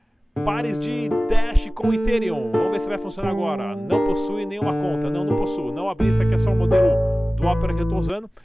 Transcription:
0, 0, Header, 1, 3, 480
1, 0, Start_track
1, 0, Key_signature, -1, "minor"
1, 0, Tempo, 734394
1, 244, Time_signature, 4, 2, 24, 8
1, 1201, Tempo, 696864
1, 4081, Tempo, 711744
1, 5482, End_track
2, 0, Start_track
2, 0, Title_t, "Nylon-string guitar"
2, 0, Program_c, 0, 24
2, 237, Note_on_c, 0, 50, 43
2, 708, Note_off_c, 0, 50, 0
2, 723, Note_on_c, 0, 62, 31
2, 723, Note_on_c, 0, 65, 29
2, 726, Note_on_c, 0, 69, 36
2, 1104, Note_off_c, 0, 62, 0
2, 1104, Note_off_c, 0, 65, 0
2, 1105, Note_off_c, 0, 69, 0
2, 1197, Note_on_c, 0, 57, 41
2, 1669, Note_off_c, 0, 57, 0
2, 1681, Note_on_c, 0, 62, 33
2, 1684, Note_on_c, 0, 65, 29
2, 1685, Note_on_c, 0, 69, 39
2, 2064, Note_off_c, 0, 62, 0
2, 2065, Note_off_c, 0, 65, 0
2, 2067, Note_off_c, 0, 69, 0
2, 2158, Note_on_c, 0, 55, 51
2, 2627, Note_off_c, 0, 55, 0
2, 2629, Note_on_c, 0, 62, 38
2, 2636, Note_on_c, 0, 67, 33
2, 2638, Note_on_c, 0, 70, 43
2, 3022, Note_off_c, 0, 62, 0
2, 3026, Note_off_c, 0, 67, 0
2, 3026, Note_off_c, 0, 70, 0
2, 3114, Note_on_c, 0, 50, 51
2, 3584, Note_off_c, 0, 50, 0
2, 3584, Note_on_c, 0, 62, 40
2, 3590, Note_on_c, 0, 67, 31
2, 3590, Note_on_c, 0, 70, 42
2, 3974, Note_off_c, 0, 62, 0
2, 3977, Note_off_c, 0, 70, 0
2, 3978, Note_off_c, 0, 67, 0
2, 4067, Note_on_c, 0, 57, 54
2, 4534, Note_off_c, 0, 57, 0
2, 4545, Note_on_c, 0, 67, 42
2, 4550, Note_on_c, 0, 69, 38
2, 4552, Note_on_c, 0, 73, 43
2, 4934, Note_off_c, 0, 67, 0
2, 4935, Note_off_c, 0, 69, 0
2, 4937, Note_off_c, 0, 73, 0
2, 5026, Note_on_c, 0, 52, 53
2, 5482, Note_off_c, 0, 52, 0
2, 5482, End_track
3, 0, Start_track
3, 0, Title_t, "Upright bass"
3, 0, Program_c, 1, 32
3, 4074, Note_on_c, 1, 33, 64
3, 5482, Note_off_c, 1, 33, 0
3, 5482, End_track
0, 0, End_of_file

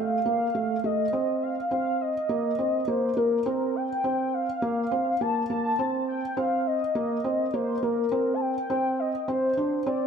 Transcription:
0, 0, Header, 1, 3, 480
1, 0, Start_track
1, 0, Tempo, 582524
1, 1890, Time_signature, 4, 2, 24, 8
1, 8291, End_track
2, 0, Start_track
2, 0, Title_t, "Soft synth lead"
2, 0, Program_c, 0, 80
2, 0, Note_on_c, 0, 77, 100
2, 699, Note_on_c, 0, 75, 93
2, 711, Note_off_c, 0, 77, 0
2, 1176, Note_on_c, 0, 77, 80
2, 1188, Note_off_c, 0, 75, 0
2, 1413, Note_off_c, 0, 77, 0
2, 1418, Note_on_c, 0, 77, 93
2, 1656, Note_on_c, 0, 75, 85
2, 1669, Note_off_c, 0, 77, 0
2, 2373, Note_on_c, 0, 72, 91
2, 2385, Note_off_c, 0, 75, 0
2, 2612, Note_on_c, 0, 70, 81
2, 2625, Note_off_c, 0, 72, 0
2, 3094, Note_on_c, 0, 79, 90
2, 3107, Note_off_c, 0, 70, 0
2, 3575, Note_on_c, 0, 77, 91
2, 3587, Note_off_c, 0, 79, 0
2, 4293, Note_on_c, 0, 81, 99
2, 4305, Note_off_c, 0, 77, 0
2, 4527, Note_off_c, 0, 81, 0
2, 4532, Note_on_c, 0, 81, 90
2, 4978, Note_off_c, 0, 81, 0
2, 5014, Note_on_c, 0, 79, 84
2, 5256, Note_on_c, 0, 77, 90
2, 5268, Note_off_c, 0, 79, 0
2, 5495, Note_on_c, 0, 75, 87
2, 5507, Note_off_c, 0, 77, 0
2, 6213, Note_on_c, 0, 72, 92
2, 6225, Note_off_c, 0, 75, 0
2, 6452, Note_on_c, 0, 70, 83
2, 6465, Note_off_c, 0, 72, 0
2, 6871, Note_on_c, 0, 81, 69
2, 6884, Note_off_c, 0, 70, 0
2, 6928, Note_on_c, 0, 79, 95
2, 6941, Note_off_c, 0, 81, 0
2, 7412, Note_on_c, 0, 75, 80
2, 7424, Note_off_c, 0, 79, 0
2, 7648, Note_off_c, 0, 75, 0
2, 7653, Note_on_c, 0, 72, 89
2, 8130, Note_on_c, 0, 74, 86
2, 8142, Note_off_c, 0, 72, 0
2, 8291, Note_off_c, 0, 74, 0
2, 8291, End_track
3, 0, Start_track
3, 0, Title_t, "Felt piano"
3, 0, Program_c, 1, 0
3, 0, Note_on_c, 1, 57, 83
3, 141, Note_off_c, 1, 57, 0
3, 210, Note_on_c, 1, 58, 64
3, 381, Note_off_c, 1, 58, 0
3, 451, Note_on_c, 1, 57, 75
3, 622, Note_off_c, 1, 57, 0
3, 691, Note_on_c, 1, 57, 62
3, 862, Note_off_c, 1, 57, 0
3, 929, Note_on_c, 1, 60, 66
3, 1271, Note_off_c, 1, 60, 0
3, 1410, Note_on_c, 1, 60, 67
3, 1752, Note_off_c, 1, 60, 0
3, 1889, Note_on_c, 1, 58, 77
3, 2060, Note_off_c, 1, 58, 0
3, 2130, Note_on_c, 1, 60, 62
3, 2301, Note_off_c, 1, 60, 0
3, 2370, Note_on_c, 1, 58, 74
3, 2541, Note_off_c, 1, 58, 0
3, 2610, Note_on_c, 1, 58, 67
3, 2781, Note_off_c, 1, 58, 0
3, 2849, Note_on_c, 1, 60, 71
3, 3191, Note_off_c, 1, 60, 0
3, 3330, Note_on_c, 1, 60, 71
3, 3672, Note_off_c, 1, 60, 0
3, 3808, Note_on_c, 1, 58, 78
3, 3980, Note_off_c, 1, 58, 0
3, 4050, Note_on_c, 1, 60, 64
3, 4221, Note_off_c, 1, 60, 0
3, 4293, Note_on_c, 1, 58, 72
3, 4463, Note_off_c, 1, 58, 0
3, 4531, Note_on_c, 1, 58, 67
3, 4702, Note_off_c, 1, 58, 0
3, 4771, Note_on_c, 1, 60, 69
3, 5112, Note_off_c, 1, 60, 0
3, 5248, Note_on_c, 1, 60, 77
3, 5590, Note_off_c, 1, 60, 0
3, 5729, Note_on_c, 1, 58, 84
3, 5900, Note_off_c, 1, 58, 0
3, 5968, Note_on_c, 1, 60, 68
3, 6140, Note_off_c, 1, 60, 0
3, 6210, Note_on_c, 1, 58, 78
3, 6381, Note_off_c, 1, 58, 0
3, 6449, Note_on_c, 1, 58, 69
3, 6620, Note_off_c, 1, 58, 0
3, 6688, Note_on_c, 1, 60, 75
3, 7030, Note_off_c, 1, 60, 0
3, 7168, Note_on_c, 1, 60, 76
3, 7510, Note_off_c, 1, 60, 0
3, 7647, Note_on_c, 1, 60, 78
3, 7819, Note_off_c, 1, 60, 0
3, 7889, Note_on_c, 1, 62, 67
3, 8060, Note_off_c, 1, 62, 0
3, 8128, Note_on_c, 1, 60, 81
3, 8291, Note_off_c, 1, 60, 0
3, 8291, End_track
0, 0, End_of_file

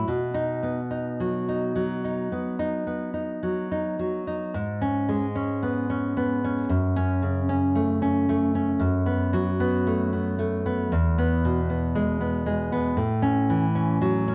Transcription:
0, 0, Header, 1, 2, 480
1, 0, Start_track
1, 0, Tempo, 1121495
1, 28, Time_signature, 4, 2, 24, 8
1, 1948, Tempo, 1077199
1, 2908, Tempo, 1052632
1, 4828, Tempo, 1032702
1, 6421, End_track
2, 0, Start_track
2, 0, Title_t, "Nylon-string guitar"
2, 0, Program_c, 0, 24
2, 33, Note_on_c, 0, 47, 47
2, 147, Note_on_c, 0, 63, 46
2, 270, Note_on_c, 0, 59, 30
2, 339, Note_off_c, 0, 63, 0
2, 389, Note_on_c, 0, 63, 33
2, 514, Note_on_c, 0, 54, 33
2, 630, Note_off_c, 0, 63, 0
2, 636, Note_on_c, 0, 63, 33
2, 746, Note_off_c, 0, 54, 0
2, 751, Note_on_c, 0, 54, 31
2, 870, Note_off_c, 0, 63, 0
2, 875, Note_on_c, 0, 63, 31
2, 978, Note_off_c, 0, 47, 0
2, 990, Note_off_c, 0, 59, 0
2, 995, Note_on_c, 0, 59, 35
2, 1106, Note_off_c, 0, 63, 0
2, 1111, Note_on_c, 0, 63, 33
2, 1224, Note_off_c, 0, 59, 0
2, 1229, Note_on_c, 0, 59, 31
2, 1338, Note_off_c, 0, 63, 0
2, 1344, Note_on_c, 0, 63, 31
2, 1463, Note_off_c, 0, 54, 0
2, 1468, Note_on_c, 0, 54, 33
2, 1586, Note_off_c, 0, 63, 0
2, 1591, Note_on_c, 0, 63, 33
2, 1704, Note_off_c, 0, 54, 0
2, 1709, Note_on_c, 0, 54, 33
2, 1824, Note_off_c, 0, 63, 0
2, 1829, Note_on_c, 0, 63, 31
2, 1944, Note_on_c, 0, 44, 50
2, 1947, Note_off_c, 0, 54, 0
2, 1947, Note_off_c, 0, 59, 0
2, 1947, Note_off_c, 0, 63, 0
2, 2065, Note_on_c, 0, 61, 46
2, 2185, Note_on_c, 0, 56, 41
2, 2259, Note_off_c, 0, 61, 0
2, 2305, Note_on_c, 0, 61, 41
2, 2426, Note_on_c, 0, 59, 36
2, 2541, Note_off_c, 0, 61, 0
2, 2547, Note_on_c, 0, 61, 38
2, 2662, Note_off_c, 0, 59, 0
2, 2668, Note_on_c, 0, 59, 40
2, 2785, Note_off_c, 0, 61, 0
2, 2790, Note_on_c, 0, 61, 38
2, 2888, Note_off_c, 0, 44, 0
2, 2902, Note_on_c, 0, 42, 44
2, 2906, Note_off_c, 0, 56, 0
2, 2907, Note_off_c, 0, 59, 0
2, 2908, Note_off_c, 0, 61, 0
2, 3025, Note_on_c, 0, 61, 54
2, 3143, Note_on_c, 0, 49, 32
2, 3217, Note_off_c, 0, 61, 0
2, 3265, Note_on_c, 0, 61, 39
2, 3385, Note_on_c, 0, 57, 43
2, 3500, Note_off_c, 0, 61, 0
2, 3506, Note_on_c, 0, 61, 42
2, 3625, Note_off_c, 0, 57, 0
2, 3630, Note_on_c, 0, 57, 41
2, 3744, Note_off_c, 0, 61, 0
2, 3749, Note_on_c, 0, 61, 36
2, 3843, Note_off_c, 0, 42, 0
2, 3861, Note_on_c, 0, 42, 54
2, 3862, Note_off_c, 0, 49, 0
2, 3867, Note_off_c, 0, 57, 0
2, 3867, Note_off_c, 0, 61, 0
2, 3982, Note_on_c, 0, 59, 50
2, 4105, Note_on_c, 0, 54, 40
2, 4177, Note_off_c, 0, 59, 0
2, 4228, Note_on_c, 0, 59, 42
2, 4350, Note_on_c, 0, 57, 42
2, 4463, Note_off_c, 0, 59, 0
2, 4469, Note_on_c, 0, 59, 41
2, 4582, Note_off_c, 0, 57, 0
2, 4587, Note_on_c, 0, 57, 47
2, 4706, Note_off_c, 0, 59, 0
2, 4711, Note_on_c, 0, 59, 46
2, 4810, Note_off_c, 0, 42, 0
2, 4829, Note_off_c, 0, 54, 0
2, 4829, Note_off_c, 0, 57, 0
2, 4830, Note_off_c, 0, 59, 0
2, 4830, Note_on_c, 0, 40, 52
2, 4952, Note_on_c, 0, 59, 53
2, 5074, Note_on_c, 0, 47, 41
2, 5143, Note_off_c, 0, 59, 0
2, 5191, Note_on_c, 0, 59, 41
2, 5310, Note_on_c, 0, 56, 49
2, 5422, Note_off_c, 0, 59, 0
2, 5427, Note_on_c, 0, 59, 44
2, 5540, Note_off_c, 0, 56, 0
2, 5546, Note_on_c, 0, 56, 45
2, 5660, Note_off_c, 0, 59, 0
2, 5666, Note_on_c, 0, 59, 43
2, 5767, Note_off_c, 0, 40, 0
2, 5779, Note_off_c, 0, 47, 0
2, 5781, Note_on_c, 0, 45, 57
2, 5785, Note_off_c, 0, 56, 0
2, 5785, Note_off_c, 0, 59, 0
2, 5900, Note_on_c, 0, 61, 51
2, 6027, Note_on_c, 0, 52, 40
2, 6096, Note_off_c, 0, 61, 0
2, 6145, Note_on_c, 0, 61, 47
2, 6265, Note_off_c, 0, 52, 0
2, 6267, Note_on_c, 0, 54, 49
2, 6386, Note_off_c, 0, 61, 0
2, 6392, Note_on_c, 0, 61, 48
2, 6421, Note_off_c, 0, 45, 0
2, 6421, Note_off_c, 0, 54, 0
2, 6421, Note_off_c, 0, 61, 0
2, 6421, End_track
0, 0, End_of_file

